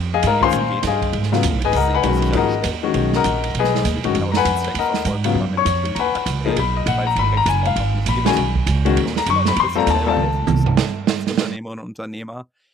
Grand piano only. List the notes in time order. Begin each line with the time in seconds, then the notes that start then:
0.14 G#4 D#5 F5 G#5
0.27 A#4 D#5 F5 A#5
0.42 D#3 G#3 C#4 F4 C5 F5 G#5 C6
0.87 G#4 D#5 F5 G#5
1.32 C#3 F#3 B3 F4
1.65 G#4 B4 D#5 G#5
1.76 A#4 D#5 F#5 A#5
1.94 B4 F#5 G#5 B5
2.03 D#3 G#3 C#4 F#4
2.34 F3 A#3 D#4 G#4 A#4 D#5 F#5 A#5
2.83 D#3 G#3 C#4 F#4
3.16 A#4 D#5 F#5 A#5
3.59 G#4 B4 D#5 G#5
4.04 D#3 G#3 C#4 F#4
4.37 B4 F#5 G#5 B5
4.79 A#4 D#5 F#5 A#5
5.25 C#3 F#3 B3 F4
5.57 C#5 C#6
5.95 A#5
5.99 B4 F#5 G#5 B5
6.45 F3 A#3 D#4 G#4
6.59 B5
6.77 D#5
6.88 F#5
7.07 A#5
7.19 B5
7.37 A#5
7.49 G#5
7.66 F5
8.09 B5
8.25 D#3 G#3 C#4 F#4 G#5
8.85 D#3 G#3 C#4 F#4
9.17 A#5
9.30 C#6
9.48 B5
9.60 C6
9.75 G3 C4 F4 A4 A#5
9.90 A5
10.06 G3 C4 F4 A4 A5